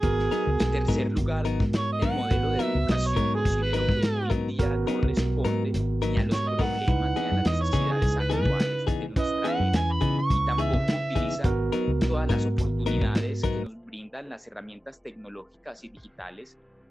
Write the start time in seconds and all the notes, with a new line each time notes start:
Already playing: G#4
0.03 G#1 B3 F#4 A#4, kick, closed hi-hat
0.19 snare
0.31 F#3 B3 D#4 A#4, closed hi-hat
0.47 C#2
0.60 B1, snare, closed hi-hat
0.88 G#2 F#3 B3 D#4 A#4, kick, closed hi-hat
1.17 G#1, kick, closed hi-hat
1.45 F#3 B3 D#4 A#4, closed hi-hat
1.60 G#2, kick, snare
1.73 C#5, snare, closed hi-hat
1.92 D#5
2.02 F#3 B3 D#4 A#4 F#5, kick, closed hi-hat
2.30 G#1 B3 F#4 B4, kick, closed hi-hat
2.59 F#3 B3 D#4 A#4, closed hi-hat
2.64 E5
2.75 C#2
2.88 B1 D#5, snare, closed hi-hat
3.06 C#5
3.16 G#2 F#3 B3 D#4 A#4, kick, closed hi-hat
3.34 G#4
3.45 G#1, kick, closed hi-hat
3.62 B4
3.73 F#3 B3 D#4 A#4 B4, closed hi-hat
3.89 G#2, kick, snare
4.03 snare, closed hi-hat
4.30 F#3 B3 D#4 A#4, kick, closed hi-hat
4.59 G#1 B3 F#4 A#4, kick, closed hi-hat
4.87 F#3 B3 D#4 A#4, closed hi-hat
5.03 C#2, kick
5.17 B1, snare, closed hi-hat
5.45 G#2 F#3 B3 D#4 A#4, closed hi-hat
5.74 G#1, closed hi-hat
6.02 F#3 B3 D#4 A#4, closed hi-hat
6.17 G#2, kick, snare
6.31 C#5, snare, closed hi-hat
6.48 D#5
6.59 F#3 B3 D#4 A#4 F#5, kick, open hi-hat
6.87 C#2 D#4 E4 B4, kick, closed hi-hat
7.16 E3 B3 D#4 G#4, closed hi-hat
7.32 F#2
7.45 E2 D#5, snare, closed hi-hat
7.62 C#5
7.73 C#3 E3 B3 D#4 G#4, kick, closed hi-hat
7.91 G#4
8.02 C#2, kick, closed hi-hat
8.19 B4
8.30 E3 B3 D#4 G#4 B4, closed hi-hat
8.46 C#3, kick
8.60 snare, closed hi-hat
8.87 E3 B3 D#4 G#4, kick, closed hi-hat
9.16 C#2 C#4 E4 B4 D#5, kick, closed hi-hat
9.44 E3 B3 D#4 G#4 F#5, closed hi-hat
9.60 F#2
9.73 E2 G#5, snare, closed hi-hat
9.91 B5
10.01 C#3 E3 B3 D#4 G#4, kick, closed hi-hat
10.19 C#6
10.30 C#2, kick, closed hi-hat
10.58 E3 B3 D#4 G#4 E5, closed hi-hat
10.73 C#3, kick
10.88 snare, closed hi-hat
11.15 E3 B3 D#4 G#4, kick, closed hi-hat
11.44 G#1 B3 F#4 A#4, kick, closed hi-hat
11.72 F#3 B3 D#4 A#4, closed hi-hat
11.88 C#2
12.01 B1, snare, closed hi-hat
12.29 G#2 F#3 B3 D#4 A#4, kick, closed hi-hat
12.58 G#1, kick, closed hi-hat
12.86 F#3 B3 D#4 A#4, closed hi-hat
13.02 G#2, kick
13.15 snare, closed hi-hat
13.44 F#3 B3 D#4 A#4, kick, closed hi-hat